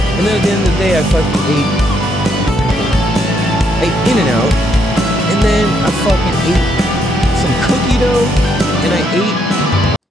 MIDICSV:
0, 0, Header, 1, 5, 480
1, 0, Start_track
1, 0, Tempo, 452830
1, 939, Time_signature, 4, 2, 24, 8
1, 10558, End_track
2, 0, Start_track
2, 0, Title_t, "Lead electric guitar"
2, 0, Program_c, 0, 29
2, 0, Note_on_c, 0, 67, 105
2, 442, Note_off_c, 0, 67, 0
2, 1420, Note_on_c, 0, 74, 101
2, 2067, Note_off_c, 0, 74, 0
2, 2067, Note_on_c, 0, 71, 101
2, 2352, Note_off_c, 0, 71, 0
2, 2388, Note_on_c, 0, 71, 86
2, 2617, Note_off_c, 0, 71, 0
2, 2623, Note_on_c, 0, 69, 86
2, 2855, Note_off_c, 0, 69, 0
2, 2866, Note_on_c, 0, 67, 85
2, 3097, Note_off_c, 0, 67, 0
2, 3101, Note_on_c, 0, 69, 90
2, 4500, Note_off_c, 0, 69, 0
2, 5259, Note_on_c, 0, 76, 117
2, 6193, Note_off_c, 0, 76, 0
2, 6216, Note_on_c, 0, 71, 96
2, 6452, Note_off_c, 0, 71, 0
2, 6460, Note_on_c, 0, 69, 81
2, 6688, Note_off_c, 0, 69, 0
2, 6692, Note_on_c, 0, 67, 91
2, 6931, Note_off_c, 0, 67, 0
2, 6952, Note_on_c, 0, 67, 96
2, 8345, Note_off_c, 0, 67, 0
2, 8953, Note_on_c, 0, 79, 92
2, 9118, Note_off_c, 0, 79, 0
2, 9118, Note_on_c, 0, 76, 99
2, 9271, Note_off_c, 0, 76, 0
2, 9271, Note_on_c, 0, 74, 80
2, 9421, Note_off_c, 0, 74, 0
2, 9439, Note_on_c, 0, 79, 104
2, 9585, Note_off_c, 0, 79, 0
2, 9596, Note_on_c, 0, 76, 99
2, 9758, Note_off_c, 0, 76, 0
2, 9758, Note_on_c, 0, 74, 92
2, 9903, Note_off_c, 0, 74, 0
2, 9927, Note_on_c, 0, 80, 80
2, 10068, Note_off_c, 0, 80, 0
2, 10080, Note_on_c, 0, 76, 95
2, 10224, Note_off_c, 0, 76, 0
2, 10238, Note_on_c, 0, 74, 107
2, 10537, Note_off_c, 0, 74, 0
2, 10558, End_track
3, 0, Start_track
3, 0, Title_t, "Distorted electric guitar"
3, 0, Program_c, 1, 30
3, 0, Note_on_c, 1, 52, 82
3, 0, Note_on_c, 1, 55, 76
3, 0, Note_on_c, 1, 59, 77
3, 0, Note_on_c, 1, 64, 88
3, 194, Note_off_c, 1, 64, 0
3, 201, Note_off_c, 1, 52, 0
3, 204, Note_off_c, 1, 55, 0
3, 207, Note_off_c, 1, 59, 0
3, 207, Note_on_c, 1, 64, 86
3, 219, Note_on_c, 1, 59, 78
3, 227, Note_on_c, 1, 55, 75
3, 232, Note_on_c, 1, 52, 65
3, 679, Note_off_c, 1, 64, 0
3, 680, Note_on_c, 1, 43, 90
3, 683, Note_off_c, 1, 55, 0
3, 684, Note_off_c, 1, 52, 0
3, 685, Note_off_c, 1, 59, 0
3, 688, Note_on_c, 1, 50, 86
3, 696, Note_on_c, 1, 55, 84
3, 701, Note_on_c, 1, 59, 92
3, 707, Note_on_c, 1, 62, 86
3, 1396, Note_off_c, 1, 43, 0
3, 1400, Note_off_c, 1, 50, 0
3, 1404, Note_off_c, 1, 55, 0
3, 1406, Note_off_c, 1, 59, 0
3, 1407, Note_on_c, 1, 43, 72
3, 1409, Note_off_c, 1, 62, 0
3, 1417, Note_on_c, 1, 50, 74
3, 1423, Note_on_c, 1, 55, 74
3, 1427, Note_on_c, 1, 59, 90
3, 1436, Note_on_c, 1, 62, 87
3, 2117, Note_off_c, 1, 62, 0
3, 2119, Note_off_c, 1, 43, 0
3, 2122, Note_off_c, 1, 59, 0
3, 2124, Note_off_c, 1, 50, 0
3, 2127, Note_off_c, 1, 55, 0
3, 2130, Note_on_c, 1, 62, 83
3, 2135, Note_on_c, 1, 59, 78
3, 2143, Note_on_c, 1, 55, 72
3, 2148, Note_on_c, 1, 50, 74
3, 2156, Note_on_c, 1, 43, 69
3, 2601, Note_off_c, 1, 62, 0
3, 2604, Note_off_c, 1, 59, 0
3, 2608, Note_off_c, 1, 55, 0
3, 2610, Note_off_c, 1, 50, 0
3, 2614, Note_off_c, 1, 43, 0
3, 2851, Note_on_c, 1, 45, 91
3, 2858, Note_on_c, 1, 52, 79
3, 2861, Note_on_c, 1, 57, 91
3, 2866, Note_on_c, 1, 61, 90
3, 2872, Note_on_c, 1, 64, 93
3, 3566, Note_off_c, 1, 64, 0
3, 3570, Note_on_c, 1, 64, 88
3, 3572, Note_off_c, 1, 61, 0
3, 3576, Note_off_c, 1, 57, 0
3, 3576, Note_on_c, 1, 61, 82
3, 3580, Note_off_c, 1, 52, 0
3, 3580, Note_on_c, 1, 57, 79
3, 3584, Note_on_c, 1, 52, 79
3, 3588, Note_off_c, 1, 45, 0
3, 3592, Note_on_c, 1, 45, 71
3, 4272, Note_off_c, 1, 45, 0
3, 4285, Note_off_c, 1, 61, 0
3, 4285, Note_on_c, 1, 45, 73
3, 4287, Note_off_c, 1, 57, 0
3, 4290, Note_off_c, 1, 52, 0
3, 4295, Note_on_c, 1, 52, 70
3, 4298, Note_on_c, 1, 57, 73
3, 4303, Note_off_c, 1, 64, 0
3, 4306, Note_on_c, 1, 61, 75
3, 4307, Note_on_c, 1, 64, 72
3, 4753, Note_off_c, 1, 45, 0
3, 4766, Note_off_c, 1, 57, 0
3, 4766, Note_on_c, 1, 45, 87
3, 4770, Note_off_c, 1, 61, 0
3, 4772, Note_off_c, 1, 52, 0
3, 4776, Note_on_c, 1, 52, 94
3, 4784, Note_on_c, 1, 57, 86
3, 4789, Note_on_c, 1, 61, 97
3, 4791, Note_off_c, 1, 64, 0
3, 4795, Note_on_c, 1, 64, 94
3, 5477, Note_off_c, 1, 61, 0
3, 5480, Note_off_c, 1, 45, 0
3, 5481, Note_off_c, 1, 64, 0
3, 5485, Note_off_c, 1, 57, 0
3, 5485, Note_on_c, 1, 64, 88
3, 5490, Note_on_c, 1, 61, 82
3, 5498, Note_on_c, 1, 57, 81
3, 5499, Note_off_c, 1, 52, 0
3, 5503, Note_on_c, 1, 52, 76
3, 5510, Note_on_c, 1, 45, 65
3, 6200, Note_off_c, 1, 45, 0
3, 6200, Note_off_c, 1, 64, 0
3, 6202, Note_off_c, 1, 61, 0
3, 6204, Note_off_c, 1, 52, 0
3, 6207, Note_off_c, 1, 57, 0
3, 6213, Note_on_c, 1, 45, 75
3, 6216, Note_on_c, 1, 52, 83
3, 6224, Note_on_c, 1, 57, 84
3, 6230, Note_on_c, 1, 61, 79
3, 6237, Note_on_c, 1, 64, 79
3, 6421, Note_off_c, 1, 52, 0
3, 6434, Note_on_c, 1, 52, 85
3, 6442, Note_off_c, 1, 57, 0
3, 6444, Note_off_c, 1, 45, 0
3, 6446, Note_off_c, 1, 64, 0
3, 6447, Note_on_c, 1, 55, 100
3, 6450, Note_off_c, 1, 61, 0
3, 6455, Note_on_c, 1, 59, 97
3, 6459, Note_on_c, 1, 64, 87
3, 7150, Note_off_c, 1, 52, 0
3, 7161, Note_off_c, 1, 55, 0
3, 7163, Note_on_c, 1, 52, 79
3, 7167, Note_off_c, 1, 64, 0
3, 7174, Note_on_c, 1, 55, 79
3, 7178, Note_off_c, 1, 59, 0
3, 7182, Note_on_c, 1, 59, 85
3, 7188, Note_on_c, 1, 64, 78
3, 7879, Note_off_c, 1, 52, 0
3, 7881, Note_off_c, 1, 64, 0
3, 7884, Note_off_c, 1, 55, 0
3, 7888, Note_off_c, 1, 59, 0
3, 7894, Note_on_c, 1, 64, 83
3, 7903, Note_on_c, 1, 59, 81
3, 7912, Note_on_c, 1, 55, 82
3, 7921, Note_on_c, 1, 52, 68
3, 8364, Note_off_c, 1, 64, 0
3, 8368, Note_off_c, 1, 59, 0
3, 8373, Note_off_c, 1, 55, 0
3, 8376, Note_on_c, 1, 43, 86
3, 8377, Note_off_c, 1, 52, 0
3, 8384, Note_on_c, 1, 50, 90
3, 8390, Note_on_c, 1, 55, 99
3, 8397, Note_on_c, 1, 59, 99
3, 8399, Note_on_c, 1, 62, 92
3, 9079, Note_off_c, 1, 43, 0
3, 9087, Note_off_c, 1, 50, 0
3, 9091, Note_off_c, 1, 55, 0
3, 9092, Note_on_c, 1, 43, 76
3, 9094, Note_off_c, 1, 59, 0
3, 9095, Note_off_c, 1, 62, 0
3, 9098, Note_on_c, 1, 50, 86
3, 9108, Note_on_c, 1, 55, 82
3, 9108, Note_on_c, 1, 59, 84
3, 9113, Note_on_c, 1, 62, 89
3, 9561, Note_off_c, 1, 43, 0
3, 9561, Note_off_c, 1, 50, 0
3, 9566, Note_on_c, 1, 52, 102
3, 9567, Note_off_c, 1, 59, 0
3, 9569, Note_off_c, 1, 55, 0
3, 9571, Note_off_c, 1, 62, 0
3, 9575, Note_on_c, 1, 56, 97
3, 9579, Note_on_c, 1, 59, 112
3, 9586, Note_on_c, 1, 64, 104
3, 10275, Note_off_c, 1, 52, 0
3, 10277, Note_off_c, 1, 64, 0
3, 10280, Note_off_c, 1, 56, 0
3, 10282, Note_off_c, 1, 59, 0
3, 10289, Note_on_c, 1, 64, 84
3, 10296, Note_on_c, 1, 59, 77
3, 10307, Note_on_c, 1, 56, 69
3, 10312, Note_on_c, 1, 52, 64
3, 10517, Note_off_c, 1, 64, 0
3, 10521, Note_off_c, 1, 59, 0
3, 10526, Note_off_c, 1, 56, 0
3, 10529, Note_off_c, 1, 52, 0
3, 10558, End_track
4, 0, Start_track
4, 0, Title_t, "Picked electric bass"
4, 0, Program_c, 2, 34
4, 0, Note_on_c, 2, 28, 97
4, 197, Note_off_c, 2, 28, 0
4, 223, Note_on_c, 2, 28, 85
4, 441, Note_off_c, 2, 28, 0
4, 456, Note_on_c, 2, 33, 96
4, 677, Note_off_c, 2, 33, 0
4, 695, Note_on_c, 2, 31, 84
4, 916, Note_off_c, 2, 31, 0
4, 931, Note_on_c, 2, 31, 88
4, 1373, Note_off_c, 2, 31, 0
4, 1413, Note_on_c, 2, 31, 85
4, 1635, Note_off_c, 2, 31, 0
4, 1656, Note_on_c, 2, 31, 85
4, 1877, Note_off_c, 2, 31, 0
4, 1904, Note_on_c, 2, 31, 90
4, 2341, Note_off_c, 2, 31, 0
4, 2378, Note_on_c, 2, 31, 92
4, 2598, Note_off_c, 2, 31, 0
4, 2622, Note_on_c, 2, 35, 87
4, 2862, Note_off_c, 2, 35, 0
4, 2862, Note_on_c, 2, 33, 96
4, 3081, Note_off_c, 2, 33, 0
4, 3106, Note_on_c, 2, 33, 84
4, 3323, Note_off_c, 2, 33, 0
4, 3345, Note_on_c, 2, 33, 84
4, 3563, Note_off_c, 2, 33, 0
4, 3577, Note_on_c, 2, 33, 83
4, 3798, Note_off_c, 2, 33, 0
4, 3823, Note_on_c, 2, 33, 93
4, 4042, Note_off_c, 2, 33, 0
4, 4055, Note_on_c, 2, 33, 85
4, 4278, Note_off_c, 2, 33, 0
4, 4300, Note_on_c, 2, 33, 91
4, 4740, Note_off_c, 2, 33, 0
4, 4783, Note_on_c, 2, 33, 100
4, 5221, Note_off_c, 2, 33, 0
4, 5263, Note_on_c, 2, 33, 96
4, 5482, Note_off_c, 2, 33, 0
4, 5499, Note_on_c, 2, 33, 90
4, 5720, Note_off_c, 2, 33, 0
4, 5742, Note_on_c, 2, 33, 92
4, 6181, Note_off_c, 2, 33, 0
4, 6226, Note_on_c, 2, 38, 100
4, 6444, Note_off_c, 2, 38, 0
4, 6467, Note_on_c, 2, 28, 91
4, 6685, Note_off_c, 2, 28, 0
4, 6702, Note_on_c, 2, 28, 97
4, 6922, Note_off_c, 2, 28, 0
4, 6950, Note_on_c, 2, 28, 88
4, 7166, Note_off_c, 2, 28, 0
4, 7180, Note_on_c, 2, 28, 90
4, 7401, Note_off_c, 2, 28, 0
4, 7427, Note_on_c, 2, 28, 85
4, 7644, Note_off_c, 2, 28, 0
4, 7670, Note_on_c, 2, 28, 97
4, 7886, Note_off_c, 2, 28, 0
4, 7898, Note_on_c, 2, 28, 91
4, 8119, Note_off_c, 2, 28, 0
4, 8147, Note_on_c, 2, 28, 99
4, 8364, Note_off_c, 2, 28, 0
4, 8384, Note_on_c, 2, 31, 89
4, 8602, Note_off_c, 2, 31, 0
4, 8622, Note_on_c, 2, 31, 97
4, 9059, Note_off_c, 2, 31, 0
4, 9101, Note_on_c, 2, 31, 96
4, 9320, Note_off_c, 2, 31, 0
4, 9341, Note_on_c, 2, 39, 84
4, 9559, Note_off_c, 2, 39, 0
4, 10558, End_track
5, 0, Start_track
5, 0, Title_t, "Drums"
5, 221, Note_on_c, 9, 46, 53
5, 327, Note_off_c, 9, 46, 0
5, 455, Note_on_c, 9, 46, 69
5, 465, Note_on_c, 9, 38, 104
5, 561, Note_off_c, 9, 46, 0
5, 571, Note_off_c, 9, 38, 0
5, 699, Note_on_c, 9, 36, 95
5, 701, Note_on_c, 9, 46, 51
5, 805, Note_off_c, 9, 36, 0
5, 807, Note_off_c, 9, 46, 0
5, 940, Note_on_c, 9, 46, 75
5, 1046, Note_off_c, 9, 46, 0
5, 1178, Note_on_c, 9, 36, 88
5, 1180, Note_on_c, 9, 46, 57
5, 1284, Note_off_c, 9, 36, 0
5, 1286, Note_off_c, 9, 46, 0
5, 1418, Note_on_c, 9, 46, 72
5, 1428, Note_on_c, 9, 38, 108
5, 1524, Note_off_c, 9, 46, 0
5, 1534, Note_off_c, 9, 38, 0
5, 1662, Note_on_c, 9, 46, 51
5, 1768, Note_off_c, 9, 46, 0
5, 1901, Note_on_c, 9, 36, 101
5, 1901, Note_on_c, 9, 46, 67
5, 2007, Note_off_c, 9, 36, 0
5, 2007, Note_off_c, 9, 46, 0
5, 2150, Note_on_c, 9, 46, 48
5, 2256, Note_off_c, 9, 46, 0
5, 2386, Note_on_c, 9, 46, 64
5, 2395, Note_on_c, 9, 38, 103
5, 2492, Note_off_c, 9, 46, 0
5, 2501, Note_off_c, 9, 38, 0
5, 2625, Note_on_c, 9, 36, 70
5, 2629, Note_on_c, 9, 46, 50
5, 2731, Note_off_c, 9, 36, 0
5, 2735, Note_off_c, 9, 46, 0
5, 2744, Note_on_c, 9, 36, 69
5, 2850, Note_off_c, 9, 36, 0
5, 2865, Note_on_c, 9, 36, 97
5, 2869, Note_on_c, 9, 46, 70
5, 2971, Note_off_c, 9, 36, 0
5, 2975, Note_off_c, 9, 46, 0
5, 3104, Note_on_c, 9, 46, 55
5, 3105, Note_on_c, 9, 36, 85
5, 3210, Note_off_c, 9, 46, 0
5, 3211, Note_off_c, 9, 36, 0
5, 3342, Note_on_c, 9, 46, 70
5, 3352, Note_on_c, 9, 38, 109
5, 3448, Note_off_c, 9, 46, 0
5, 3458, Note_off_c, 9, 38, 0
5, 3579, Note_on_c, 9, 46, 52
5, 3685, Note_off_c, 9, 46, 0
5, 3823, Note_on_c, 9, 46, 81
5, 3824, Note_on_c, 9, 36, 116
5, 3929, Note_off_c, 9, 46, 0
5, 3930, Note_off_c, 9, 36, 0
5, 4060, Note_on_c, 9, 46, 49
5, 4166, Note_off_c, 9, 46, 0
5, 4296, Note_on_c, 9, 46, 77
5, 4306, Note_on_c, 9, 38, 102
5, 4402, Note_off_c, 9, 46, 0
5, 4412, Note_off_c, 9, 38, 0
5, 4542, Note_on_c, 9, 46, 54
5, 4648, Note_off_c, 9, 46, 0
5, 4779, Note_on_c, 9, 46, 79
5, 4781, Note_on_c, 9, 36, 105
5, 4885, Note_off_c, 9, 46, 0
5, 4887, Note_off_c, 9, 36, 0
5, 5022, Note_on_c, 9, 36, 92
5, 5024, Note_on_c, 9, 46, 58
5, 5128, Note_off_c, 9, 36, 0
5, 5130, Note_off_c, 9, 46, 0
5, 5264, Note_on_c, 9, 46, 76
5, 5273, Note_on_c, 9, 38, 105
5, 5370, Note_off_c, 9, 46, 0
5, 5379, Note_off_c, 9, 38, 0
5, 5506, Note_on_c, 9, 46, 52
5, 5612, Note_off_c, 9, 46, 0
5, 5741, Note_on_c, 9, 46, 71
5, 5742, Note_on_c, 9, 36, 96
5, 5847, Note_off_c, 9, 46, 0
5, 5848, Note_off_c, 9, 36, 0
5, 5982, Note_on_c, 9, 46, 49
5, 6088, Note_off_c, 9, 46, 0
5, 6220, Note_on_c, 9, 46, 67
5, 6230, Note_on_c, 9, 38, 105
5, 6326, Note_off_c, 9, 46, 0
5, 6336, Note_off_c, 9, 38, 0
5, 6464, Note_on_c, 9, 36, 97
5, 6467, Note_on_c, 9, 46, 48
5, 6570, Note_off_c, 9, 36, 0
5, 6573, Note_off_c, 9, 46, 0
5, 6705, Note_on_c, 9, 46, 75
5, 6811, Note_off_c, 9, 46, 0
5, 6947, Note_on_c, 9, 36, 82
5, 6954, Note_on_c, 9, 46, 54
5, 7053, Note_off_c, 9, 36, 0
5, 7060, Note_off_c, 9, 46, 0
5, 7191, Note_on_c, 9, 46, 70
5, 7201, Note_on_c, 9, 38, 107
5, 7297, Note_off_c, 9, 46, 0
5, 7307, Note_off_c, 9, 38, 0
5, 7432, Note_on_c, 9, 46, 51
5, 7538, Note_off_c, 9, 46, 0
5, 7667, Note_on_c, 9, 36, 108
5, 7671, Note_on_c, 9, 46, 72
5, 7773, Note_off_c, 9, 36, 0
5, 7777, Note_off_c, 9, 46, 0
5, 7910, Note_on_c, 9, 46, 49
5, 8016, Note_off_c, 9, 46, 0
5, 8144, Note_on_c, 9, 46, 70
5, 8154, Note_on_c, 9, 38, 114
5, 8250, Note_off_c, 9, 46, 0
5, 8260, Note_off_c, 9, 38, 0
5, 8381, Note_on_c, 9, 46, 54
5, 8384, Note_on_c, 9, 36, 96
5, 8487, Note_off_c, 9, 46, 0
5, 8490, Note_off_c, 9, 36, 0
5, 8629, Note_on_c, 9, 46, 82
5, 8735, Note_off_c, 9, 46, 0
5, 8868, Note_on_c, 9, 36, 87
5, 8874, Note_on_c, 9, 46, 65
5, 8974, Note_off_c, 9, 36, 0
5, 8980, Note_off_c, 9, 46, 0
5, 9112, Note_on_c, 9, 46, 79
5, 9121, Note_on_c, 9, 38, 122
5, 9218, Note_off_c, 9, 46, 0
5, 9227, Note_off_c, 9, 38, 0
5, 9349, Note_on_c, 9, 46, 57
5, 9455, Note_off_c, 9, 46, 0
5, 10074, Note_on_c, 9, 38, 58
5, 10180, Note_off_c, 9, 38, 0
5, 10181, Note_on_c, 9, 48, 57
5, 10287, Note_off_c, 9, 48, 0
5, 10306, Note_on_c, 9, 45, 82
5, 10412, Note_off_c, 9, 45, 0
5, 10427, Note_on_c, 9, 43, 82
5, 10533, Note_off_c, 9, 43, 0
5, 10558, End_track
0, 0, End_of_file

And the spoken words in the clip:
And then at the end of the day, I fucking ate. What did I eat yesterday? I ate In and Out. And then I fucking ate some cookie dough and I ate